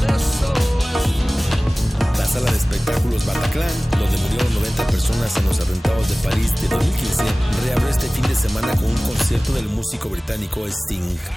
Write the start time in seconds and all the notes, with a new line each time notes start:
0.09 D#1 A#3 D#4 F#4 D#5, kick, closed hi-hat
0.22 closed hi-hat
0.33 D#1, closed hi-hat, open hi-hat
0.47 closed hi-hat
0.56 kick, snare, clap, closed hi-hat
0.71 closed hi-hat
0.81 closed hi-hat, open hi-hat
0.95 A#3 D#4 F#4 D#5, open hi-hat
1.04 C#2, kick, closed hi-hat
1.19 snare, closed hi-hat
1.29 closed hi-hat, open hi-hat
1.43 D#1, snare, closed hi-hat
1.52 kick, snare, clap, closed hi-hat
1.67 kick, snare
1.76 D#1, closed hi-hat, open hi-hat
1.91 closed hi-hat
2.01 D#1 A#3 D#4 F#4 D#5, kick, closed hi-hat
2.15 snare, closed hi-hat
2.25 snare, closed hi-hat, open hi-hat
2.39 D#1, closed hi-hat
2.48 kick, snare, clap, closed hi-hat
2.63 closed hi-hat
2.72 closed hi-hat, open hi-hat
2.87 D#1 A#3 D#4 F#4 D#5, closed hi-hat
2.97 kick, closed hi-hat
3.11 snare, closed hi-hat
3.21 D#1, closed hi-hat, open hi-hat
3.35 A#3 D#4 F#4 D#5, snare, closed hi-hat
3.44 kick, snare, clap, closed hi-hat, open hi-hat
3.59 D#1
3.69 closed hi-hat, open hi-hat
3.83 closed hi-hat
3.93 D#1 A#3 D#4 F#4 D#5, kick, closed hi-hat
4.07 closed hi-hat
4.17 D#1, closed hi-hat, open hi-hat
4.31 closed hi-hat
4.40 D#1, kick, snare, clap, closed hi-hat
4.55 closed hi-hat
4.65 closed hi-hat, open hi-hat
4.79 D#1 A#3 D#4 F#4 D#5, open hi-hat
4.89 kick, closed hi-hat
5.03 snare, closed hi-hat
5.12 closed hi-hat, open hi-hat
5.27 snare, closed hi-hat
5.36 kick, snare, clap, closed hi-hat
5.51 kick, snare, closed hi-hat
5.61 closed hi-hat, open hi-hat
5.75 closed hi-hat
5.85 D#1 A#3 D#4 F#4 D#5, kick, closed hi-hat
5.99 snare, closed hi-hat
6.08 snare, closed hi-hat, open hi-hat
6.23 D#1, closed hi-hat
6.32 kick, snare, clap, closed hi-hat
6.47 closed hi-hat
6.56 closed hi-hat, open hi-hat
6.71 D#1 A#3 D#4 F#4 D#5, closed hi-hat
6.80 kick, closed hi-hat
6.95 snare, closed hi-hat
7.05 D#1, closed hi-hat, open hi-hat
7.19 A#3 D#4 F#4 D#5, snare, closed hi-hat
7.28 kick, snare, clap, closed hi-hat, open hi-hat
7.43 D#1
7.53 closed hi-hat, open hi-hat
7.67 closed hi-hat
7.76 D#1 A#3 D#4 F#4 D#5, kick, closed hi-hat
7.91 closed hi-hat
8.01 D#1, closed hi-hat, open hi-hat
8.15 closed hi-hat
8.24 kick, snare, clap, closed hi-hat
8.39 closed hi-hat
8.49 closed hi-hat, open hi-hat
8.63 A#3 D#4 F#4 D#5, open hi-hat
8.72 C#2, kick, closed hi-hat
8.87 snare, closed hi-hat
8.96 closed hi-hat, open hi-hat
9.11 D#1, snare, closed hi-hat
9.20 kick, snare, clap, closed hi-hat
9.35 kick, snare
9.45 D#1, closed hi-hat, open hi-hat
9.59 closed hi-hat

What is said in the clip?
La sala de espectáculos Bataclan, donde murieron 90 personas en los atentados de París de 2015, reabre este fin de semana con un concierto del músico británico Sting.